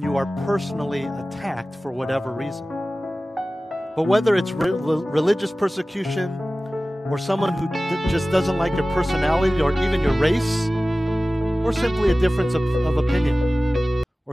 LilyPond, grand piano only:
<<
  \new Staff \with { instrumentName = "Grand piano" } { \time 6/8 \key fis \minor \tempo 4. = 60 r2. | r2 fis''8 e''8 | r2. | r2 gis''8 cis''8 |
r2. | r2. | r2. | }
  \new Staff \with { instrumentName = "Grand piano" } { \time 6/8 \key fis \minor fis,8 cis8 a8 cis'4. | a,8 e8 cis'8 e'4. | b,8 fis8 b8 d'4. | cis8 a8 a'8 cis8 eis8 cis'8 |
fis8 cis'8 fis8 cis'8 fis8 cis'8 | a8 a8 a8 a8 a8 a8 | b8 b8 b8 b8 b8 b8 | }
>>